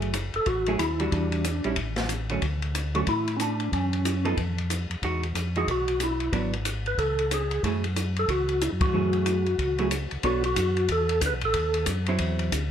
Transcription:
Already playing: tonewheel organ F#1, hollow-body jazz guitar F#3 A3 E4 G#4
0.02 ride
0.14 hi-hat pedal, ride
0.34 tonewheel organ F#1 A4, ride
0.46 tonewheel organ A1 F#4, kick, ride
0.66 hollow-body jazz guitar F#3 A3 E4 G#4, ride
0.79 tonewheel organ D#2 E4, hi-hat pedal, ride
1.00 hollow-body jazz guitar E3 G3 D4 F#4, ride
1.11 tonewheel organ E2 D4, kick, ride
1.32 ride
1.44 hi-hat pedal, ride
1.64 tonewheel organ A#1, hollow-body jazz guitar G3 C#4 E4, ride
1.76 tonewheel organ A1, kick, ride
1.96 snare, ride
2.09 hi-hat pedal, ride
2.29 hollow-body jazz guitar D3 F#3 A3 C#4, ride
2.42 tonewheel organ D2, kick, ride
2.62 ride
2.75 hi-hat pedal, ride
2.95 hollow-body jazz guitar D3 F#3 A3 C#4, tonewheel organ F#4, ride
3.07 tonewheel organ A2 E4, kick, ride
3.28 ride
3.37 tonewheel organ C#4, hi-hat pedal, ride
3.42 tonewheel organ D4
3.60 ride
3.72 tonewheel organ F#2 C#4, kick, ride
3.93 ride
4.05 hi-hat pedal, ride
4.25 hollow-body jazz guitar F3 B3 D#4 A4, ride
4.37 tonewheel organ F2, kick, ride
4.58 ride
4.70 hi-hat pedal, ride
4.90 tonewheel organ F2, ride
5.02 tonewheel organ E2, hollow-body jazz guitar E3 G#3 D#4 F#4, kick, ride
5.23 ride
5.35 tonewheel organ F2, hi-hat pedal, ride
5.56 hollow-body jazz guitar E3 G#3 D#4 F#4, tonewheel organ G#4, ride
5.67 tonewheel organ B1 F#4, kick, ride
5.88 ride
6.00 tonewheel organ E4, hi-hat pedal, ride
6.20 ride
6.32 tonewheel organ G#1, hollow-body jazz guitar F#3 B3 D4, kick, ride
6.53 ride
6.65 hi-hat pedal, ride
6.86 tonewheel organ B4, ride
6.97 tonewheel organ C#2 A4, kick, ride
7.19 ride
7.31 tonewheel organ G#4, hi-hat pedal, ride
7.51 ride
7.63 tonewheel organ F#2, hollow-body jazz guitar F#3 A3 E4 G#4, kick, ride
7.84 ride
7.96 hi-hat pedal, ride
8.16 tonewheel organ A4, ride
8.28 tonewheel organ C#2 F#4, kick, ride
8.49 ride
8.61 tonewheel organ E4, hi-hat pedal, ride
8.72 tonewheel organ F#2
8.81 tonewheel organ G2 F#4, kick, ride
8.93 tonewheel organ F#2, hollow-body jazz guitar F#3 A3 E4 G#4
9.13 ride
9.26 hi-hat pedal, ride
9.46 ride
9.59 tonewheel organ C#2, kick, ride
9.78 hollow-body jazz guitar F#3 A3 E4 G#4, ride
9.91 hi-hat pedal, ride
10.11 tonewheel organ C#2, ride
10.23 tonewheel organ B1 F#4, hollow-body jazz guitar B3 D4 A4 C#5, kick, ride
10.44 tonewheel organ F#4, ride
10.56 tonewheel organ F#2, kick, hi-hat pedal, ride
10.77 ride
10.89 tonewheel organ E2 A4, kick, ride
11.09 ride
11.21 tonewheel organ D2, kick, hi-hat pedal, ride
11.26 tonewheel organ B4
11.33 tonewheel organ B1
11.41 tonewheel organ A1 A4, ride
11.54 tonewheel organ D#2, kick, ride
11.74 ride
11.86 tonewheel organ F#2, kick, hi-hat pedal, ride
12.06 hollow-body jazz guitar F#3 C4 E4, ride
12.19 tonewheel organ E2, kick, ride
12.39 ride
12.52 tonewheel organ D2, kick, hi-hat pedal, ride

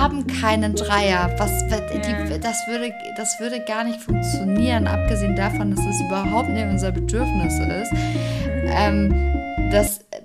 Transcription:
0.02 upright bass F2
0.26 felt piano C4
0.50 felt piano D#4
0.74 upright bass D#2, felt piano G#4, flute D#5
0.97 felt piano F#4
1.21 upright bass A#1, felt piano A#4, flute F5
1.46 felt piano F#4
1.70 upright bass D#2, flute D#5
1.94 felt piano C#4
2.17 felt piano D#4, flute D#5
2.41 flute F5
2.75 flute D#5
2.90 flute F5
3.38 flute D#5
3.88 flute D#5
4.09 upright bass A#1, felt piano F4, flute F5
4.33 felt piano C#4
4.46 flute D#5
4.56 upright bass F2, felt piano D#4
4.81 felt piano C#4, flute D#5
5.05 upright bass A#1
5.28 felt piano F4, flute F5
5.52 felt piano D#4, flute F#5
5.76 upright bass A#1, felt piano F4, flute G#5
6.00 felt piano C#4
6.24 upright bass F2, felt piano D#4, flute F5
6.48 felt piano C#4
6.72 upright bass A#1
6.96 felt piano F4
7.19 felt piano D#4, flute G#5
7.43 upright bass D#2, felt piano D#4, flute F#5
7.67 felt piano C#4
7.79 flute F5
7.91 upright bass A#1, felt piano D#4
8.14 felt piano C#4, flute D#5
8.39 upright bass D#2, flute C#5
8.63 felt piano F4
8.86 felt piano D#4
9.09 upright bass C#2, felt piano F4, flute F5
9.34 felt piano C#4
9.57 upright bass G#1, felt piano D#4
9.81 felt piano C#4

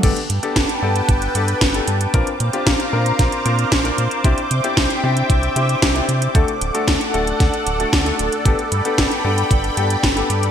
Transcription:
0.03 analog synth bass G1, grand piano B3 D4 G4 A4, analog synth pad B4 G5 A5 D6, kick, closed hi-hat, crash
0.17 closed hi-hat
0.30 analog synth bass G2, closed hi-hat
0.43 grand piano B3 D4 G4 A4, closed hi-hat
0.56 analog synth bass G1, kick, snare, closed hi-hat
0.69 closed hi-hat
0.82 analog synth bass G2, grand piano B3 D4 G4 A4
0.96 closed hi-hat
1.09 analog synth bass G1, kick, closed hi-hat
1.22 closed hi-hat
1.35 analog synth bass G2, grand piano B3 D4 G4 A4, closed hi-hat
1.48 closed hi-hat
1.61 analog synth bass G1, kick, snare, closed hi-hat
1.74 grand piano B3 D4 G4 A4, closed hi-hat
1.88 analog synth bass G2, closed hi-hat
2.01 closed hi-hat
2.14 analog synth bass A#1, grand piano C4 D4 F4 A#4, analog synth pad C5 F5 A#5, kick, closed hi-hat
2.27 closed hi-hat
2.40 analog synth bass A#2, closed hi-hat
2.53 grand piano C4 D4 F4 G4, closed hi-hat
2.67 analog synth bass A#1, kick, snare, closed hi-hat
2.80 closed hi-hat
2.93 analog synth bass A#2, grand piano C4 D4 F4 A#4
3.06 closed hi-hat
3.19 analog synth bass A#1, kick, snare, closed hi-hat
3.32 closed hi-hat
3.46 analog synth bass A#2, grand piano C4 D4 F4 A#4, closed hi-hat
3.59 closed hi-hat
3.72 analog synth bass A#1, kick, snare, closed hi-hat
3.85 grand piano C4 D4 F4 A#4, closed hi-hat
3.98 analog synth bass A#2, closed hi-hat
4.11 closed hi-hat
4.24 analog synth bass C2, grand piano C4 D4 E4 G4, analog synth pad E5 G5, kick, closed hi-hat
4.38 closed hi-hat
4.51 analog synth bass C3, closed hi-hat
4.64 grand piano C4 D4 E4 G4, closed hi-hat
4.77 analog synth bass C2, kick, snare, closed hi-hat
4.90 closed hi-hat
5.03 analog synth bass C3, grand piano C4 D4 E4 G4
5.17 closed hi-hat
5.30 analog synth bass C2, kick, closed hi-hat
5.43 closed hi-hat
5.56 analog synth bass C3, grand piano C4 D4 E4 G4, closed hi-hat
5.69 closed hi-hat
5.82 analog synth bass C2, kick, snare, closed hi-hat
5.95 grand piano C4 D4 E4 G4, closed hi-hat
6.09 analog synth bass C3, closed hi-hat
6.22 closed hi-hat
6.35 analog synth bass D2, grand piano A3 D4 F#4 A4, analog synth pad A4 D5 F#5, kick, closed hi-hat
6.48 closed hi-hat
6.61 analog synth bass D1, closed hi-hat
6.74 grand piano A3 D4 F#4 A4, closed hi-hat
6.88 analog synth bass D2, kick, snare, closed hi-hat
7.01 closed hi-hat
7.14 analog synth bass D1, grand piano A3 D4 F#4 A4, closed hi-hat
7.27 closed hi-hat
7.40 analog synth bass D2, kick, snare, closed hi-hat
7.54 closed hi-hat
7.66 analog synth bass D1, closed hi-hat
7.80 grand piano A3 D4 F#4 A4, closed hi-hat
7.93 analog synth bass D2, kick, snare, closed hi-hat
8.06 grand piano A3 D4 F#4 A4, closed hi-hat
8.19 analog synth bass D1, closed hi-hat
8.32 closed hi-hat
8.45 analog synth bass G1, grand piano B3 D4 G4 A4, analog synth pad G5 B5, kick, closed hi-hat
8.59 closed hi-hat
8.72 analog synth bass G2, closed hi-hat
8.85 grand piano B3 D4 G4 A4, closed hi-hat
8.98 analog synth bass G1, kick, snare, closed hi-hat
9.11 closed hi-hat
9.25 analog synth bass G2, grand piano B3 D4 G4 A4
9.38 closed hi-hat
9.51 analog synth bass G1, kick, closed hi-hat
9.64 closed hi-hat
9.77 analog synth bass G2, grand piano B3 D4 G4 A4, closed hi-hat
9.90 closed hi-hat
10.03 analog synth bass G1, kick, snare, closed hi-hat
10.17 grand piano B3 D4 G4 A4, closed hi-hat
10.30 analog synth bass G2, closed hi-hat
10.43 closed hi-hat

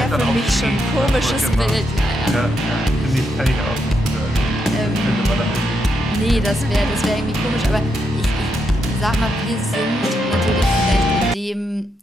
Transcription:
Already playing: picked electric bass D1, distorted electric guitar D2 A2
0.19 distorted electric guitar D2 A2 D3, ride
0.48 picked electric bass C2, distorted electric guitar C3 G3 C4, kick, ride
0.77 picked electric bass A#1, distorted electric guitar A#2 F3 A#3, ride
1.08 picked electric bass D1, distorted electric guitar D2 A2 D3, kick, ride
1.37 picked electric bass D1, distorted electric guitar D2 A2, ride
1.53 kick
1.67 picked electric bass D1, distorted electric guitar D2 A2, ride
1.98 picked electric bass D1, distorted electric guitar D2 A2 D3, kick, ride
2.27 picked electric bass D1, distorted electric guitar D2 A2, snare, ride
2.57 picked electric bass A1, distorted electric guitar D2 A2 D3, ride
2.87 picked electric bass D2, distorted electric guitar D2 A2, kick, ride
3.16 picked electric bass D2, distorted electric guitar D2 A2, ride
3.46 picked electric bass D1, distorted electric guitar D2 A2 D3, kick, ride
3.76 picked electric bass D1, distorted electric guitar D2 A2, ride
3.91 kick
4.05 picked electric bass D1, distorted electric guitar D2 A2, ride
4.35 distorted electric guitar D2 A2 D3, kick, ride
4.66 picked electric bass A1, distorted electric guitar D2 A2, snare, ride
4.96 distorted electric guitar D2 A2 D3, ride
5.25 picked electric bass G#1, distorted electric guitar G#2 D#3 G#3, kick, ride
5.55 picked electric bass A#1, distorted electric guitar A#2 F3 A#3, ride
5.85 picked electric bass D1, distorted electric guitar D2 A2 D3, kick, ride
6.14 picked electric bass D1, distorted electric guitar D2 A2, ride
6.30 kick
6.45 picked electric bass D1, distorted electric guitar D2 A2, ride
6.75 picked electric bass D1, distorted electric guitar D2 A2 D3, kick, ride
7.04 picked electric bass D1, distorted electric guitar D2 A2, snare, ride
7.34 picked electric bass A1, distorted electric guitar D2 A2 D3, ride
7.64 distorted electric guitar D2 A2, picked electric bass D2, kick, ride
7.94 picked electric bass D2, distorted electric guitar D2 A2, ride
8.24 picked electric bass D1, distorted electric guitar D2 A2 D3, kick, ride
8.53 picked electric bass D1, distorted electric guitar D2 A2, ride
8.69 kick
8.83 picked electric bass B1, distorted electric guitar D2 A2, ride
9.14 distorted electric guitar D2 A2 D3, kick, ride
9.44 distorted electric guitar D2 A2
9.73 distorted electric guitar D2 A2 D3, lead electric guitar D5
10.03 distorted electric guitar C3 G3 C4, lead electric guitar C5, snare
10.33 distorted electric guitar A#2 F3 A#3, mid tom
10.48 floor tom
10.62 picked electric bass A#1, distorted electric guitar A#2 F3, lead electric guitar G5, kick, crash
10.66 distorted electric guitar A#3
10.92 picked electric bass D2, kick
11.21 picked electric bass A#1, lead electric guitar F5, crash

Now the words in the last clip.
halt für dann mich auch schon ein schräg, komisches ne? so, genau. Bild. Ja, ja. Ja, genau. ja finde ich, kann ich auch. Das, wär das Ähm, könnte man dann irgendwie nicht. Nee, das wäre das wär irgendwie komisch. Aber ich, ich sag mal, wir sind natürlich vielleicht in dem,